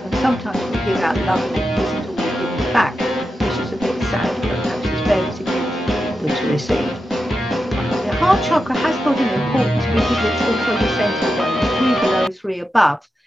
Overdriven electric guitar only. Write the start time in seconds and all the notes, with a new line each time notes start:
0.12 F2 F3
0.33 F2
0.53 F2
0.73 A#2 A#3
0.94 F2
1.15 F2 F3
1.35 F2
1.54 D#3 D#4
1.97 F2
2.17 F2 F3
2.58 G#2 G#3
2.79 F2
2.99 C3 C4
3.21 F2
3.41 F2 F3
3.61 F2
3.81 F2
4.01 A#2 A#3
4.22 F2
4.42 F2 F3
4.63 F2
4.84 D#3 D#4
5.26 F2
5.46 F2 F3
5.88 G#2 G#3
6.08 F2
6.28 C3 C4
6.49 F2
6.69 F2 F3
6.90 F2
7.11 F2
7.30 A#2 A#3
7.52 F2
7.72 F2 F3
7.93 F2
8.12 D#3 D#4
8.54 F2
8.75 F2 F3
9.16 B2 B3
9.57 D#3 D#4
9.78 A#2 A#3
9.98 D#3 A#3 D#4
10.03 G4
10.59 A#3 D#4 G4
10.63 D#3
11.61 D#3 A#3 D#4
11.66 G4
12.21 D#4 G4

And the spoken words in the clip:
And sometimes we give out love and it isn't always given back, which is a bit sad, but perhaps it's better to give than to receive. Right. The heart chakra has got an importance because it's also the central one. There's three below, three above.